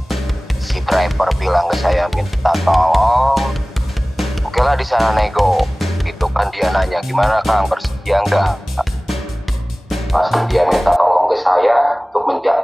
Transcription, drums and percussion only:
0.09 snare loud
0.09 open hi-hat soft
0.29 kick medium
0.50 kick loud
0.50 open hi-hat medium
0.62 snare soft
0.70 kick medium
0.70 snare soft
0.90 snare loud
0.90 open hi-hat medium
1.11 kick medium
1.31 kick loud
1.31 open hi-hat medium
1.72 snare loud
1.72 open hi-hat medium
1.93 kick medium
2.13 kick loud
2.13 open hi-hat medium
2.24 snare soft
2.33 kick medium
2.53 snare loud
2.53 open hi-hat medium
2.74 kick medium
2.94 kick loud
2.94 open hi-hat medium
3.36 snare loud
3.36 open hi-hat medium
3.56 kick medium
3.76 kick loud
3.76 open hi-hat medium
3.88 snare soft
3.97 kick medium
4.18 snare loud
4.18 open hi-hat medium
4.38 kick medium
4.58 kick loud
4.58 open hi-hat medium
4.99 snare loud
4.99 open hi-hat medium
5.19 kick medium
5.38 kick loud
5.38 open hi-hat medium
5.51 snare soft
5.59 kick medium
5.59 snare soft
5.80 snare loud
5.80 open hi-hat medium
6.00 kick medium
6.21 kick medium
6.21 closed hi-hat medium
6.42 closed hi-hat soft
6.61 snare medium
6.61 closed hi-hat medium
6.82 kick medium
6.82 closed hi-hat soft
7.03 closed hi-hat medium
7.23 kick medium
7.23 closed hi-hat medium
7.44 snare medium
7.44 closed hi-hat medium
7.65 closed hi-hat medium
7.85 kick loud
7.85 closed hi-hat medium
8.05 closed hi-hat medium
8.25 snare medium
8.25 closed hi-hat medium
8.46 kick medium
8.46 closed hi-hat medium
8.67 closed hi-hat medium
8.87 kick medium
8.87 closed hi-hat medium
9.08 snare loud
9.08 closed hi-hat medium
9.29 closed hi-hat soft
9.48 kick medium
9.48 closed hi-hat medium
9.70 closed hi-hat medium
9.90 snare medium
9.90 closed hi-hat medium
10.10 kick medium
10.10 closed hi-hat soft
10.31 closed hi-hat medium
10.51 kick medium
10.51 closed hi-hat medium
10.71 snare loud
10.71 closed hi-hat medium
10.92 closed hi-hat medium

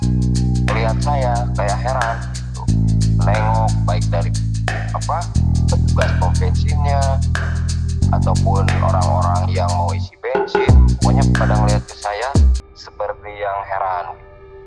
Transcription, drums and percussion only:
0.03 shaker soft
0.22 shaker soft
0.35 shaker medium
0.55 shaker soft
0.68 finger snap medium
0.68 shaker soft
0.89 shaker soft
1.02 shaker medium
1.22 shaker soft
1.36 shaker soft
1.55 shaker soft
1.69 shaker medium
1.88 shaker soft
2.02 finger snap medium
2.02 shaker soft
2.22 shaker soft
2.35 shaker medium
2.55 shaker soft
2.68 shaker soft
2.88 shaker soft
3.01 shaker medium
3.21 shaker soft
3.35 finger snap medium
3.35 shaker soft
3.55 shaker soft
3.68 shaker medium
3.88 shaker soft
4.02 shaker soft
4.22 shaker soft
4.35 shaker medium
4.55 shaker soft
4.68 finger snap medium
4.68 shaker soft
4.88 shaker soft
5.02 shaker medium
5.22 shaker soft
5.35 shaker soft
5.55 shaker soft
5.69 shaker medium
5.88 shaker soft
6.01 finger snap medium
6.01 shaker soft
6.22 shaker soft
6.35 shaker medium
6.55 shaker soft
6.69 shaker soft
6.88 shaker soft
7.02 shaker medium
7.22 shaker soft
7.35 finger snap medium
7.35 shaker soft
7.56 shaker soft
7.69 shaker medium
7.89 shaker soft
8.02 shaker soft
8.22 shaker soft
8.36 shaker medium
8.55 shaker soft
8.68 finger snap medium
8.68 shaker soft
8.89 shaker soft
9.02 shaker medium
9.22 shaker soft
9.36 shaker soft
9.56 shaker soft
9.69 shaker medium
9.89 shaker soft
10.35 cross-stick medium
10.55 cross-stick medium
10.69 kick loud
10.69 shaker soft
10.89 shaker soft
11.02 shaker medium
11.22 shaker soft
11.35 finger snap loud
11.35 shaker soft
11.55 shaker soft
11.69 shaker medium
11.89 shaker soft
12.02 shaker soft
12.22 shaker soft
12.35 kick loud
12.35 shaker medium
12.55 shaker soft

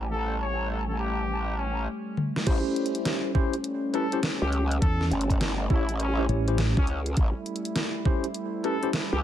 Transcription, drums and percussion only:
2.17 high tom medium
2.36 snare medium
2.47 kick loud
2.47 closed hi-hat medium
2.47 crash loud
2.76 closed hi-hat soft
2.86 closed hi-hat medium
2.95 closed hi-hat medium
3.05 snare loud
3.05 closed hi-hat medium
3.35 kick loud
3.53 closed hi-hat medium
3.64 closed hi-hat medium
3.94 cross-stick medium
3.94 closed hi-hat soft
4.12 closed hi-hat medium
4.23 snare loud
4.23 closed hi-hat medium
4.53 closed hi-hat soft
4.71 closed hi-hat medium
4.82 kick loud
4.82 closed hi-hat medium
5.01 snare soft
5.11 closed hi-hat soft
5.21 closed hi-hat medium
5.30 kick medium
5.30 closed hi-hat medium
5.41 snare loud
5.41 closed hi-hat medium
5.70 kick loud
5.89 closed hi-hat medium
6.00 cross-stick medium
6.00 closed hi-hat medium
6.29 closed hi-hat soft
6.48 closed hi-hat medium
6.58 snare loud
6.58 closed hi-hat medium
6.77 kick loud
6.77 cross-stick soft
6.87 closed hi-hat soft
7.06 closed hi-hat medium
7.17 kick loud
7.17 closed hi-hat medium
7.46 closed hi-hat medium
7.56 closed hi-hat medium
7.65 closed hi-hat medium
7.76 snare loud
7.76 closed hi-hat medium
8.05 kick loud
8.24 closed hi-hat medium
8.34 closed hi-hat medium
8.64 cross-stick soft
8.64 closed hi-hat soft
8.83 closed hi-hat medium
8.93 snare loud
8.93 closed hi-hat medium

